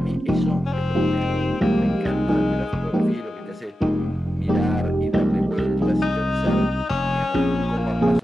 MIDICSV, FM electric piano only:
0, 0, Header, 1, 2, 480
1, 0, Start_track
1, 0, Key_signature, -4, "minor"
1, 0, Tempo, 882353
1, 154, Time_signature, 4, 2, 24, 8
1, 4458, End_track
2, 0, Start_track
2, 0, Title_t, "FM electric piano"
2, 0, Program_c, 0, 5
2, 0, Note_on_c, 0, 53, 70
2, 0, Note_on_c, 0, 58, 64
2, 0, Note_on_c, 0, 60, 64
2, 0, Note_on_c, 0, 61, 64
2, 0, Note_on_c, 0, 72, 78
2, 125, Note_off_c, 0, 53, 0
2, 125, Note_off_c, 0, 58, 0
2, 126, Note_off_c, 0, 60, 0
2, 128, Note_off_c, 0, 61, 0
2, 128, Note_off_c, 0, 72, 0
2, 149, Note_on_c, 0, 53, 73
2, 151, Note_on_c, 0, 56, 65
2, 153, Note_on_c, 0, 58, 62
2, 155, Note_on_c, 0, 63, 65
2, 158, Note_on_c, 0, 67, 82
2, 305, Note_off_c, 0, 53, 0
2, 306, Note_off_c, 0, 56, 0
2, 307, Note_off_c, 0, 58, 0
2, 308, Note_off_c, 0, 63, 0
2, 309, Note_off_c, 0, 67, 0
2, 515, Note_on_c, 0, 53, 87
2, 518, Note_on_c, 0, 56, 84
2, 519, Note_on_c, 0, 58, 79
2, 521, Note_on_c, 0, 63, 80
2, 524, Note_on_c, 0, 67, 93
2, 845, Note_off_c, 0, 53, 0
2, 846, Note_off_c, 0, 56, 0
2, 846, Note_off_c, 0, 58, 0
2, 847, Note_off_c, 0, 63, 0
2, 849, Note_off_c, 0, 67, 0
2, 872, Note_on_c, 0, 53, 89
2, 874, Note_on_c, 0, 56, 77
2, 875, Note_on_c, 0, 58, 79
2, 877, Note_on_c, 0, 63, 78
2, 880, Note_on_c, 0, 67, 93
2, 1210, Note_off_c, 0, 53, 0
2, 1211, Note_off_c, 0, 56, 0
2, 1211, Note_off_c, 0, 58, 0
2, 1212, Note_off_c, 0, 63, 0
2, 1214, Note_off_c, 0, 67, 0
2, 1237, Note_on_c, 0, 53, 81
2, 1240, Note_on_c, 0, 56, 73
2, 1241, Note_on_c, 0, 58, 70
2, 1244, Note_on_c, 0, 63, 74
2, 1246, Note_on_c, 0, 68, 90
2, 1382, Note_off_c, 0, 53, 0
2, 1383, Note_off_c, 0, 56, 0
2, 1384, Note_off_c, 0, 58, 0
2, 1385, Note_off_c, 0, 63, 0
2, 1386, Note_off_c, 0, 68, 0
2, 1591, Note_on_c, 0, 53, 80
2, 1593, Note_on_c, 0, 56, 73
2, 1595, Note_on_c, 0, 58, 70
2, 1597, Note_on_c, 0, 63, 72
2, 1599, Note_on_c, 0, 67, 85
2, 1691, Note_off_c, 0, 53, 0
2, 1692, Note_off_c, 0, 56, 0
2, 1692, Note_off_c, 0, 58, 0
2, 1694, Note_off_c, 0, 63, 0
2, 1694, Note_off_c, 0, 67, 0
2, 2070, Note_on_c, 0, 53, 73
2, 2072, Note_on_c, 0, 56, 68
2, 2074, Note_on_c, 0, 58, 65
2, 2076, Note_on_c, 0, 63, 65
2, 2077, Note_on_c, 0, 67, 82
2, 2225, Note_off_c, 0, 53, 0
2, 2227, Note_off_c, 0, 56, 0
2, 2227, Note_off_c, 0, 58, 0
2, 2228, Note_off_c, 0, 63, 0
2, 2229, Note_off_c, 0, 67, 0
2, 2437, Note_on_c, 0, 53, 85
2, 2440, Note_on_c, 0, 56, 80
2, 2442, Note_on_c, 0, 58, 83
2, 2444, Note_on_c, 0, 63, 81
2, 2445, Note_on_c, 0, 67, 97
2, 2765, Note_off_c, 0, 53, 0
2, 2767, Note_off_c, 0, 56, 0
2, 2768, Note_off_c, 0, 58, 0
2, 2769, Note_off_c, 0, 63, 0
2, 2769, Note_off_c, 0, 67, 0
2, 2791, Note_on_c, 0, 53, 86
2, 2792, Note_on_c, 0, 56, 80
2, 2795, Note_on_c, 0, 58, 76
2, 2797, Note_on_c, 0, 63, 79
2, 2798, Note_on_c, 0, 67, 92
2, 3129, Note_off_c, 0, 53, 0
2, 3130, Note_off_c, 0, 56, 0
2, 3131, Note_off_c, 0, 58, 0
2, 3132, Note_off_c, 0, 63, 0
2, 3133, Note_off_c, 0, 67, 0
2, 3159, Note_on_c, 0, 53, 79
2, 3160, Note_on_c, 0, 56, 74
2, 3162, Note_on_c, 0, 58, 71
2, 3165, Note_on_c, 0, 63, 74
2, 3166, Note_on_c, 0, 68, 91
2, 3303, Note_off_c, 0, 53, 0
2, 3303, Note_off_c, 0, 56, 0
2, 3305, Note_off_c, 0, 58, 0
2, 3306, Note_off_c, 0, 63, 0
2, 3306, Note_off_c, 0, 68, 0
2, 3510, Note_on_c, 0, 53, 78
2, 3513, Note_on_c, 0, 56, 72
2, 3514, Note_on_c, 0, 58, 74
2, 3517, Note_on_c, 0, 63, 72
2, 3519, Note_on_c, 0, 67, 89
2, 3610, Note_off_c, 0, 53, 0
2, 3611, Note_off_c, 0, 56, 0
2, 3612, Note_off_c, 0, 58, 0
2, 3614, Note_off_c, 0, 63, 0
2, 3615, Note_off_c, 0, 67, 0
2, 3991, Note_on_c, 0, 53, 72
2, 3993, Note_on_c, 0, 58, 67
2, 3996, Note_on_c, 0, 60, 65
2, 3997, Note_on_c, 0, 61, 68
2, 3998, Note_on_c, 0, 68, 83
2, 4146, Note_off_c, 0, 53, 0
2, 4147, Note_off_c, 0, 58, 0
2, 4148, Note_off_c, 0, 60, 0
2, 4149, Note_off_c, 0, 61, 0
2, 4150, Note_off_c, 0, 68, 0
2, 4356, Note_on_c, 0, 53, 90
2, 4358, Note_on_c, 0, 58, 85
2, 4361, Note_on_c, 0, 60, 87
2, 4363, Note_on_c, 0, 49, 86
2, 4364, Note_on_c, 0, 68, 103
2, 4458, Note_off_c, 0, 49, 0
2, 4458, Note_off_c, 0, 53, 0
2, 4458, Note_off_c, 0, 58, 0
2, 4458, Note_off_c, 0, 60, 0
2, 4458, Note_off_c, 0, 68, 0
2, 4458, End_track
0, 0, End_of_file